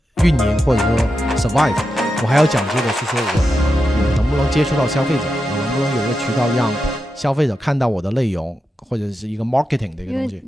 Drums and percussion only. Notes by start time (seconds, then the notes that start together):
0.19 kick, clap, closed hi-hat
0.39 closed hi-hat
0.59 kick, closed hi-hat
0.79 clap, closed hi-hat
0.98 kick, clap, closed hi-hat
1.18 closed hi-hat
1.29 clap
1.38 kick, closed hi-hat
1.49 closed hi-hat
1.58 clap, closed hi-hat
1.78 kick, clap, closed hi-hat
1.98 clap, closed hi-hat
2.18 kick, clap, closed hi-hat
2.38 clap, closed hi-hat
2.57 kick, clap, closed hi-hat
2.68 clap
2.77 clap, closed hi-hat
2.88 clap
2.97 kick, clap, closed hi-hat
3.08 clap, closed hi-hat
3.17 clap, closed hi-hat
3.28 clap
3.37 kick, crash
3.97 mid tom
4.08 floor tom
4.16 kick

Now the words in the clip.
运营或者说 survive，我还要讲究的是说我。我能不能接触到消费者？我能不能有一个渠道让 消费者看到我的内容，或者是一个 marketing 的一个东西？